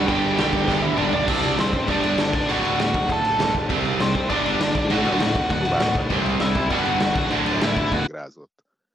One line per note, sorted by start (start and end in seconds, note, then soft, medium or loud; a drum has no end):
0.00 0.96 G2 medium
0.00 0.97 D3 medium
0.00 0.99 G3 loud
0.07 0.20 G1 medium
0.07 0.36 G2 loud
0.07 0.36 D3 loud
0.07 0.35 G3 loud
0.07 0.37 G4 medium
0.07 0.35 G5 loud
0.07 kick loud
0.07 crash medium
0.24 0.35 G1 medium
0.36 0.50 B1 medium
0.36 0.65 G2 medium
0.36 0.65 D3 loud
0.36 0.66 G3 loud
0.36 0.81 G4 medium
0.36 0.84 G5 loud
0.36 snare loud
0.36 crash medium
0.53 0.65 G1 medium
0.53 kick loud
0.66 0.80 G1 medium
0.66 0.97 G2 loud
0.66 0.96 D3 medium
0.66 0.95 G3 loud
0.66 kick medium
0.66 snare medium
0.82 0.95 D2 loud
0.82 0.97 E4 medium
0.82 0.97 E5 medium
0.82 high tom medium
0.96 1.10 G1 loud
0.96 1.12 G2 medium
0.96 1.26 G2 medium
0.96 1.27 D3 loud
0.96 1.13 D3 medium
0.96 1.26 G3 loud
0.96 1.12 D4 medium
0.96 1.12 D5 medium
0.96 mid tom loud
1.01 1.14 G3 medium
1.13 1.26 B1 medium
1.13 1.57 D4 medium
1.13 1.56 D5 medium
1.13 floor tom medium
1.26 1.43 C2 medium
1.26 1.55 C3 medium
1.26 1.55 G3 medium
1.26 1.57 C4 loud
1.26 kick loud
1.26 crash loud
1.26 crash medium
1.43 1.58 C2 medium
1.43 crash medium
1.56 1.73 C2 medium
1.56 1.71 C3 medium
1.56 1.71 G3 medium
1.56 1.87 C4 medium
1.56 snare loud
1.56 crash medium
1.60 1.90 C5 medium
1.73 1.88 A1 medium
1.73 kick medium
1.73 crash medium
1.87 2.03 G1 medium
1.87 2.15 G2 medium
1.87 2.16 D3 medium
1.87 2.18 G3 loud
1.87 2.32 D4 medium
1.87 2.31 D5 medium
1.87 kick medium
1.87 crash medium
2.03 2.18 G1 medium
2.03 crash medium
2.17 2.33 G1 loud
2.17 2.31 G2 medium
2.17 2.32 D3 medium
2.17 snare loud
2.17 crash medium
2.33 2.48 D1 medium
2.33 2.48 D4 medium
2.33 2.50 D5 medium
2.33 kick medium
2.33 crash medium
2.47 2.64 D1 medium
2.47 2.77 D2 medium
2.47 2.78 A2 medium
2.47 2.78 D3 loud
2.47 2.77 F#4 medium
2.47 2.79 F#5 medium
2.47 crash medium
2.65 2.79 D1 medium
2.65 crash medium
2.79 2.94 D1 medium
2.79 2.93 D2 medium
2.79 2.93 A2 medium
2.79 3.08 F#4 medium
2.79 3.11 F#5 medium
2.79 snare loud
2.79 crash medium
2.94 3.09 D1 medium
2.94 kick medium
2.94 crash medium
3.08 3.24 D1 medium
3.08 3.22 D2 medium
3.08 3.22 A2 medium
3.08 3.53 A4 medium
3.08 kick medium
3.08 crash medium
3.12 3.53 A5 medium
3.25 3.39 D1 medium
3.25 crash medium
3.39 3.55 D1 medium
3.39 3.53 D2 medium
3.39 3.53 A2 medium
3.39 snare loud
3.39 crash medium
3.55 3.69 D1 medium
3.55 kick medium
3.55 crash medium
3.69 3.85 C2 medium
3.69 3.98 C3 medium
3.69 3.98 G3 loud
3.69 3.99 C4 loud
3.69 kick medium
3.69 crash medium
3.85 4.00 C2 medium
3.85 crash medium
3.99 4.14 C2 medium
3.99 4.13 C3 medium
3.99 4.13 G3 medium
3.99 4.29 C4 medium
3.99 4.29 C5 medium
3.99 snare loud
3.99 crash medium
4.15 4.29 C2 medium
4.15 kick medium
4.15 crash medium
4.29 4.45 G1 medium
4.29 4.59 G2 medium
4.29 4.59 D3 loud
4.29 4.59 G3 loud
4.29 4.73 D4 medium
4.29 4.76 D5 medium
4.29 kick medium
4.29 crash medium
4.45 4.59 G1 loud
4.45 crash medium
4.60 4.74 G1 loud
4.60 4.74 G2 medium
4.60 4.74 D3 medium
4.60 snare loud
4.60 crash medium
4.75 4.90 D1 medium
4.75 4.91 D4 medium
4.75 4.92 D5 medium
4.75 kick medium
4.75 crash medium
4.90 5.04 D1 medium
4.90 5.19 D2 medium
4.90 5.19 A2 loud
4.90 5.20 D3 loud
4.90 5.19 F#4 medium
4.90 5.22 F#5 loud
4.90 crash medium
5.05 5.19 D1 medium
5.05 crash medium
5.20 5.35 D1 medium
5.20 5.34 D2 medium
5.20 5.34 A2 medium
5.20 5.50 F#4 medium
5.20 5.51 F#5 medium
5.20 snare loud
5.20 crash medium
5.35 5.50 D1 medium
5.35 kick medium
5.35 crash medium
5.50 5.65 D1 medium
5.50 5.64 D2 medium
5.50 5.64 A2 medium
5.50 5.93 F#4 medium
5.50 5.94 F#5 medium
5.50 kick medium
5.50 crash medium
5.65 5.79 D1 medium
5.65 crash medium
5.80 5.95 D1 medium
5.80 5.94 D2 medium
5.80 5.94 A2 medium
5.80 snare loud
5.80 crash medium
5.95 6.10 B1 medium
5.95 kick medium
5.95 crash medium
6.09 6.24 C2 loud
6.09 6.38 C3 medium
6.09 6.55 C3 medium
6.09 6.39 G3 loud
6.09 6.55 G3 medium
6.09 6.40 C4 loud
6.09 kick medium
6.09 crash medium
6.13 6.53 C4 medium
6.24 6.39 C2 medium
6.24 crash medium
6.40 6.55 C2 medium
6.40 6.54 C3 medium
6.40 6.54 G3 medium
6.40 6.70 E4 medium
6.40 6.71 E5 medium
6.40 snare loud
6.40 crash medium
6.54 6.70 C2 medium
6.54 6.68 C3 medium
6.54 6.70 G3 medium
6.54 6.69 C4 medium
6.54 kick medium
6.54 crash medium
6.69 6.85 G1 medium
6.69 7.13 G2 medium
6.69 7.00 G2 medium
6.69 7.15 D3 loud
6.69 7.00 D3 medium
6.69 7.01 G3 medium
6.69 7.16 G3 loud
6.69 7.14 F#4 medium
6.69 7.17 F#5 loud
6.69 kick medium
6.69 crash medium
6.85 7.01 G1 medium
6.85 crash medium
7.00 7.15 G1 medium
7.00 7.15 G2 medium
7.00 7.15 D3 medium
7.00 snare loud
7.00 crash medium
7.14 7.31 D1 medium
7.14 7.59 D2 medium
7.14 7.60 A2 medium
7.14 7.61 D3 loud
7.14 kick loud
7.14 crash medium
7.18 7.31 F#4 medium
7.18 7.31 F#5 medium
7.30 7.46 D1 medium
7.30 7.60 D2 loud
7.30 7.61 A2 medium
7.30 7.61 D3 medium
7.30 crash medium
7.46 7.61 D1 medium
7.46 crash medium
7.60 7.76 D1 medium
7.60 8.08 D2 medium
7.60 7.75 D2 medium
7.60 7.75 A2 medium
7.60 8.08 A2 medium
7.60 8.08 D3 medium
7.60 7.91 E4 medium
7.60 7.94 E5 medium
7.60 snare loud
7.60 crash medium
7.77 7.91 D1 medium
7.77 kick medium
7.77 crash medium
7.92 8.06 D1 medium
7.92 8.05 D2 medium
7.92 8.06 A2 medium
7.92 8.08 F#4 medium
7.92 8.08 F#5 medium
7.92 kick medium
7.92 crash medium